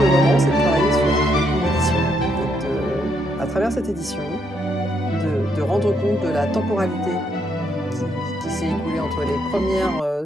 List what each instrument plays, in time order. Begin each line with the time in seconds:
Already playing: double bass section C#2, cello section C#3, viola section G3 E4, violin section C#5 A#5
0.22 violin section A#4 G5
0.50 double bass section D2, cello section D3, viola section A3 F#4, violin section D5 A5
0.78 violin section D5 B5
1.07 violin section E5 C6
1.34 violin section F#5 D6
1.63 double bass section E1, cello section E2, viola section G3 E4, violin section C5 A5
2.20 double bass section C2, cello section C2, viola section G3 E4, violin section C5 G5
2.30 violin section A5
2.38 violin section G5
2.46 violin section A5
2.54 violin section G5
2.79 double bass section D2, cello section D2, viola section F#3 D4, violin section F#4 D5
3.97 double bass section G2, cello section G3, viola section B3 D4, violin section B4 G5
4.55 cello section F#3, violin section D5 F#5
4.83 violin section B4
5.10 cello section E3, viola section A3 E4, violin section C5 E5
5.25 cello section C3, violin section C5
5.38 cello section D3, violin section D5
5.66 cello section C3, violin section C5 D5
5.95 violin section E5
6.21 double bass section F#2, cello section A3, viola section C4 D#4, violin section D5 A5
6.50 violin section C5
6.76 cello section F#3, violin section B4 F#5
7.05 violin section A4
7.32 double bass section G2, cello section E3, viola section B3 D4, violin section B4 E5
7.60 cello section D3, violin section D5
7.87 cello section B2, violin section B4
8.15 cello section B3, violin section B5
8.43 double bass section E2, viola section G3 E4, cello section G3, violin section B4 G5
8.70 viola section G3 E4, cello section A3, violin section A5
8.85 cello section C4, violin section C6
8.98 double bass section E2, viola section G3 E4, cello section B3, violin section A4 B5
9.25 viola section G3 E4, violin section G4
9.53 double bass section C2, viola section A3 E4, cello section C4, violin section A4 C6
9.81 viola section A3 E4, violin section G4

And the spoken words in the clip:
le moment, c'est de travailler sur de, une édition et de, à travers cette édition, de, de rendre compte de la temporalité qui, qui s'est écoulée entre les premières euh,